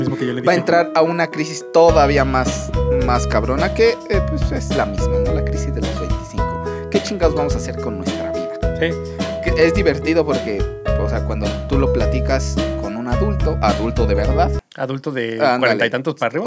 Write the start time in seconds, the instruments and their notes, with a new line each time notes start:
Already playing: nylon-string guitar E4, ukulele E4 C#5
0.20 ukulele G#4
0.48 ukulele E5
0.54 nylon-string guitar E4
0.69 nylon-string guitar D#4
0.76 ukulele D#5
1.05 ukulele B4
1.32 ukulele F#4
1.61 ukulele B4
1.88 fingered electric bass C#2, ukulele C#5 D#5, kick, crash
2.16 ukulele E4, shaker
2.45 ukulele D#5, snare, shaker
2.73 fingered electric bass C#2, ukulele E4, nylon-string guitar B4, kick, shaker
2.92 nylon-string guitar A4
2.99 fingered electric bass C#2, ukulele C#5, kick, shaker
3.04 nylon-string guitar G#4
3.15 ukulele D#5
3.30 ukulele E4, shaker
3.44 shaker
3.51 nylon-string guitar F#4
3.57 nylon-string guitar E4, ukulele D#5, snare, shaker
3.84 ukulele E4, snare, shaker
4.00 shaker
4.13 fingered electric bass C#2, ukulele C#5 D#5, kick, shaker
4.41 ukulele E4, kick, shaker
4.56 shaker
4.70 ukulele D#5, snare, shaker
4.97 fingered electric bass C#2, ukulele E4, nylon-string guitar B4, kick, shaker
5.14 nylon-string guitar A4
5.25 fingered electric bass C#2, nylon-string guitar G#4, ukulele D#5, kick, shaker
5.54 ukulele E4, shaker
5.82 nylon-string guitar E4, ukulele C#5, snare, shaker
5.96 ukulele D#5
6.10 ukulele E4, kick, snare, shaker
6.37 fingered electric bass E2, ukulele B4 E5, kick, shaker
6.65 ukulele G#4, shaker
6.94 ukulele E5, snare, shaker
7.22 fingered electric bass E2, ukulele F#4, nylon-string guitar B4, kick, shaker
7.36 ukulele G#4, nylon-string guitar A4
7.50 fingered electric bass E2, nylon-string guitar G#4, ukulele E5, kick, shaker
7.77 ukulele G#4, shaker
8.06 nylon-string guitar E4, ukulele E5, snare, shaker
8.34 ukulele G#4, snare, shaker
8.62 fingered electric bass E2, ukulele B4 E5, kick, shaker
8.91 ukulele G#4, shaker
9.05 shaker
9.19 ukulele E5, snare, shaker
9.46 fingered electric bass E2, ukulele F#4, kick, shaker
9.51 nylon-string guitar B4
9.61 ukulele G#4, nylon-string guitar A4
9.74 fingered electric bass E2, ukulele E5, kick, shaker
9.79 nylon-string guitar G#4
10.02 nylon-string guitar E4, ukulele G#4, shaker
10.25 nylon-string guitar G#4
10.30 nylon-string guitar F#4, ukulele E5, snare, shaker
10.59 ukulele G#4, kick, shaker
10.85 fingered electric bass C#2, ukulele C#5 D#5, kick, shaker
11.15 ukulele E4, shaker
11.43 ukulele D#5, snare, shaker
11.72 fingered electric bass C#2, ukulele E4, nylon-string guitar B4, kick, shaker
11.86 nylon-string guitar A4
12.00 fingered electric bass C#2, nylon-string guitar G#4, ukulele D#5, kick, shaker
12.29 ukulele E4, shaker
12.43 shaker
12.56 nylon-string guitar E4, ukulele D#5, snare, shaker
12.83 ukulele E4, shaker
13.12 fingered electric bass C#2, ukulele C#5 D#5, kick, shaker
13.40 ukulele E4, kick, shaker
13.68 ukulele D#5, snare, shaker
13.96 fingered electric bass C#2, ukulele E4, kick, shaker
14.01 nylon-string guitar B4
14.15 nylon-string guitar A4
14.24 fingered electric bass C#2, ukulele D#5, kick, shaker
14.31 nylon-string guitar G#4
14.53 ukulele E4, shaker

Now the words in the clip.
mismo que yo le Va a entrar a una crisis todavía más, más cabrona que eh, pues es la misma, ¿no? La crisis de los 25. ¿Qué chingados vamos a hacer con nuestra vida? Sí. Que es divertido porque, o sea, cuando tú lo platicas con un adulto, adulto de verdad, Adulto de cuarenta y tantos para arriba.